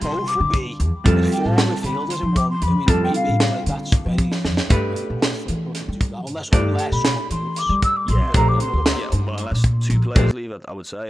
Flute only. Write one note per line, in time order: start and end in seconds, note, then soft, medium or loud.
0.01 0.29 C6 medium
0.27 0.54 D6 medium
1.32 1.47 G5 medium
1.45 1.84 A5 medium
1.84 2.12 B5 medium
2.11 2.37 C6 medium
2.36 2.49 D6 medium
2.49 2.64 C6 medium
2.62 2.91 B5 medium
2.89 3.02 A5 medium
3.03 3.14 G5 medium
3.15 3.63 F5 medium
6.80 6.85 A5 medium
6.92 7.28 B5 medium
7.31 7.59 C6 medium
7.58 7.83 D6 loud
7.83 7.97 E6 medium
7.96 8.09 D6 medium
8.09 8.33 C6 medium
8.35 8.49 A#5 medium
8.48 8.60 D6 medium
8.61 9.09 C6 medium